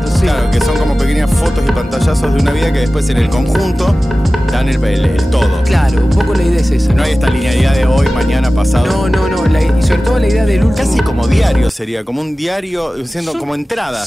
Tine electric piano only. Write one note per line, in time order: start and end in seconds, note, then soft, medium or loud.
0.00 0.11 F3 medium
0.00 0.15 G#3 medium
0.00 0.19 A#3 loud
0.11 1.26 F3 medium
0.11 1.29 G#3 medium
0.19 1.31 A#3 loud
1.28 1.97 F3 medium
1.32 1.99 G#3 medium
1.32 2.00 A#3 loud
1.97 3.13 F#3 medium
2.01 3.15 A#3 medium
2.05 3.18 C4 loud
3.14 3.83 F#3 medium
3.14 3.86 A#3 medium
3.22 3.88 C4 loud
3.84 4.99 F#3 medium
3.88 5.02 A#3 medium
3.88 5.04 C4 loud
5.00 5.70 F#3 medium
5.04 5.72 A#3 medium
5.08 5.74 D#4 medium
5.70 6.85 C#3 medium
5.74 6.88 G#3 medium
5.74 6.90 C4 loud
6.86 7.55 C#3 medium
6.86 7.57 G#3 medium
6.94 7.59 C#4 medium
7.56 8.70 C#3 medium
7.56 8.74 G#3 medium
7.64 8.76 C4 loud
8.72 9.40 C#3 medium
8.76 9.43 G#3 medium
8.80 9.46 C#4 medium
9.41 10.56 C#3 medium
9.41 10.59 G#3 medium
9.49 10.61 C4 loud
10.57 11.26 C#3 medium
10.61 11.29 G#3 medium
10.65 11.31 C#4 medium
11.28 11.69 C#3 medium
11.28 11.69 G#3 medium
11.36 11.69 C4 loud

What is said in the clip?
sí. Claro, que son como pequeñas fotos y pantallazos de una vida que después en el conjunto dan el, el- el todo. claro, un poco la idea es esa, No ¿no? hay esta linealidad de hoy, mañana, pasado. no, no, no, la- y sobre todo la idea del último... Casi como diario sería, como un diario, siendo Son- como entradas.